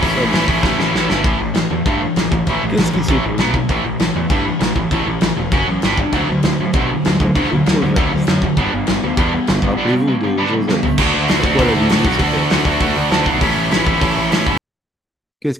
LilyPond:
<<
  \new Staff \with { instrumentName = "Distorted electric guitar" } { \clef bass \time 4/4 \key a \mixolydian \tempo 4 = 198 <a, e a cis' e'>4 <a, e a cis' e'>8 <a, e a cis' e'>8 <a, e a cis' e'>4 <a, e a cis' e'>8 <a, e a cis' e'>8 | <a, e a>8 <a, e>8 <a, e>8 <a, e>8 <a, e a>8 <a, e>8 <a, e>8 <a, e>8 | <a, e a>8 <a, e>8 <a, e>8 <a, e>8 <a, e a>8 <a, e>8 <b, fis b>8 <b, fis>8 | <a, e a>8 <a, e>8 <a, e>8 <a, e>8 <a, e a>8 <a, e>8 <a, e>8 <a, e>8 |
<a, e a>8 <a, e>8 <a, e>8 <a, e>8 <fis cis' fis'>8 <fis cis'>8 <g d' g'>8 <g d'>8 | <d fis a>8 <d fis>8 <d fis>8 <d fis>8 <d fis a>8 <d fis>8 <d fis>8 <d fis>8 | <d fis a>8 <d fis>8 <d fis>8 <d fis>8 <d fis a>8 <d fis>8 <d fis>8 <d fis>8 | <g b d'>8 <g b>8 <g b>8 <g b>8 <g b d'>8 <g b>8 <g b>8 <g b>8 |
<g b d'>8 <g b>8 <g b>8 <g b>8 <g b d'>8 <g b>8 <g b>8 <g b>8 | <d a d' fis'>4 <d a d' fis'>8 <d a d' fis'>8 <d a d' fis'>4 <d a d' fis'>8 <d a d' fis'>8 | <d a d' fis'>4 <d a d' fis'>8 <d a d' fis'>8 <d a d' fis'>4 <d a d' fis'>8 <d a d' fis'>8 | <a, e a cis' e'>4 <a, e a cis' e'>8 <a, e a cis' e'>8 <a, e a cis' e'>4 <a, e a cis' e'>8 <a, e a cis' e'>8 | }
  \new Staff \with { instrumentName = "Picked electric bass" } { \clef bass \time 4/4 \key a \mixolydian a,,8 a,,8 a,,8 a,,8 a,,8 a,,8 a,,8 g,,8 | a,,8 a,,8 a,,8 e,8 g,4 a,,8 a,,8 | a,,8 a,,8 a,,8 a,,8 a,,8 a,,8 b,,4 | a,,8 a,,8 a,,8 e,8 g,4 a,,8 a,,8 |
a,,8 a,,8 a,,8 e,,8 fis,,8 a,,8 g,,4 | d,8 d,8 d,8 a,8 b,4 d,8 d,8 | d,8 d,8 d,8 d,8 d,8 d,8 fis,4 | g,,8 g,,8 g,,8 d,8 e,4 g,,8 g,,8 |
r1 | d,8 d,8 d,8 d,8 d,8 d,8 d,8 b,,8 | d,8 d,8 d,8 d,8 d,8 d,8 d,8 b,,8 | a,,8 a,,8 a,,8 a,,8 a,,8 a,,8 a,,8 g,,8 | }
  \new DrumStaff \with { instrumentName = "Drums" } \drummode { \time 4/4 <hho bd>4 <hho sn>8 bd8 <bd sn>8 sn8 sn8 sn8 | <cymc bd>4 <cymc sn>4 <cymc bd>4 <cymc sn>8 bd8 | <cymc bd>4 <cymc sn>4 <cymc bd>4 <cymc sn>8 bd8 | <cymc bd>4 <cymc sn>4 <cymc bd>4 <cymc sn>8 bd8 |
<cymc bd>4 <cymc sn>4 <cymc bd>4 <cymc sn>8 bd8 | <cymc bd>4 <cymc sn>4 <cymc bd>4 <cymc sn>8 bd8 | <cymc bd>4 <cymc sn>4 <cymc bd>4 <cymc sn>8 bd8 | <cymc bd>4 <cymc sn>4 <cymc bd>4 <cymc sn>8 bd8 |
r4 r4 r4 sn8 tomfh8 | <cymc bd>4 <hho sn>8 bd8 <hho bd>4 <hho sn>8 bd8 | <hho bd>4 <hho sn>8 bd8 <hho bd>4 <hho sn>8 bd8 | <hho bd>4 <hho sn>8 bd8 <hho bd>4 <hho sn>8 bd8 | }
>>